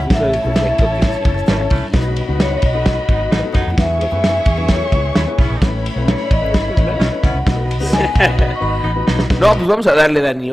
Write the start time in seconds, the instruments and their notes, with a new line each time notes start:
Already playing: vibraphone F#5
0.10 fingered electric bass A1, upright piano A2 C#4 E4 A4 C#5, violin section E4 C#5 A5, vibraphone E5, kick, snare, ride
0.33 ride
0.44 fingered electric bass B1, upright piano C#4 E4 A4 C#5
0.56 snare, ride
0.78 fingered electric bass A1, kick, ride
0.90 upright piano C#4 E4 A4 C#5
1.02 vibraphone C#5, kick, snare, ride
1.24 fingered electric bass F#1, saxophone section A3 C#4 E4, upright piano C#4 E4 A4 C#5, kick, ride
1.48 fingered electric bass G#1, saxophone section A3 C#4 E4, snare, ride
1.59 upright piano C#4 E4 A4 C#5
1.70 fingered electric bass C2, saxophone section A3 C#4 E4, kick, ride
1.93 fingered electric bass B1, upright piano B2 B3 D#4 F#4 B4, violin section F#4 D#5 B5, kick, snare, ride
2.16 ride
2.28 fingered electric bass C#2, upright piano B3 D#4 F#4 B4
2.40 vibraphone C#5, snare, ride
2.62 fingered electric bass B1, vibraphone D#5, kick, ride
2.74 upright piano B3 D#4 F#4 A4
2.86 kick, snare, ride
3.08 fingered electric bass G#1, saxophone section F#3 B3 D#4, upright piano B3 D#4 F#4 B4, kick, ride
3.31 fingered electric bass A1, saxophone section F#3 B3 D#4, snare, ride
3.44 upright piano B3 D#4 F#4 A4
3.54 fingered electric bass F#2, saxophone section F#3 B3 D#4, vibraphone F#5, kick, snare, ride
3.67 fingered electric bass F2
3.78 fingered electric bass E2, upright piano E3 B3 E4 G#4 B4, violin section G#4 E5 C#6, vibraphone E5, kick, snare, ride
4.01 ride
4.12 fingered electric bass F#2, upright piano B3 E4 G#4 B4
4.24 snare, ride
4.46 fingered electric bass E2, kick, ride
4.57 upright piano B3 E4 G#4 B4
4.68 vibraphone C#5, kick, snare, ride
4.92 fingered electric bass C#2, saxophone section G#3 B3 E4, upright piano B3 E4 G#4 C#5, kick, ride
5.15 fingered electric bass D#2, saxophone section G#3 B3 E4, snare, ride
5.27 upright piano B3 E4 G#4 B4
5.38 fingered electric bass B1, saxophone section B3 C#4 E4, kick, snare, ride
5.50 fingered electric bass A#1
5.61 fingered electric bass A1, upright piano A2 C#4 E4 A4 B4, violin section E4 C#5 B5, kick, snare, ride
5.86 ride
5.96 fingered electric bass B1, upright piano C4 E4 A4 B4
6.02 upright piano C#4
6.08 vibraphone C#5, snare, ride
6.26 vibraphone D5
6.31 fingered electric bass A1, vibraphone D#5, kick, ride
6.42 fingered electric bass G#1, upright piano C#4 E4 A4 B4
6.54 kick, snare, ride
6.76 fingered electric bass A1, saxophone section E3 A3 C#4, upright piano C#4 E4 A4 B4, kick, ride
6.99 fingered electric bass B1, saxophone section E3 A3 C#4, snare, ride
7.11 upright piano C#4 E4 A4 B4
7.23 fingered electric bass C#2, saxophone section B3 C#4 E4, vibraphone F#5, kick, snare, ride
7.34 fingered electric bass C2
7.45 fingered electric bass B1, upright piano B2 B3 D#4 F#4 B4, violin section F#4 D#5 B5, kick, snare, ride
7.71 ride
7.80 fingered electric bass C#2, upright piano B3 D#4 F#4 B4
7.93 vibraphone G#5, snare, ride
8.09 vibraphone G#5
8.15 fingered electric bass B1, vibraphone F#5, kick, ride
8.27 upright piano B3 D#4 F#4 B4
8.39 kick
8.56 vibraphone C#6
8.60 fingered electric bass G#1, saxophone section F#3 B3 D#4, upright piano B3 D#4 F#4 B4, vibraphone B5
8.83 fingered electric bass A1, saxophone section F#3 B3 D#4
8.96 upright piano B3 D#4 F#4 B4
9.07 fingered electric bass B1, saxophone section F#3 B3 D#4, snare
9.19 snare
9.30 fingered electric bass B1, upright piano B2 B3 D#4 F#4 B4, violin section F#4 D#5 B5, kick, snare, ride
9.53 ride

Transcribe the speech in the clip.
Tú sabes perfecto que siempre estar aquí es un honor. Compartir micrófono contigo y. Pues nada. No, pues vamos a darle, Dani.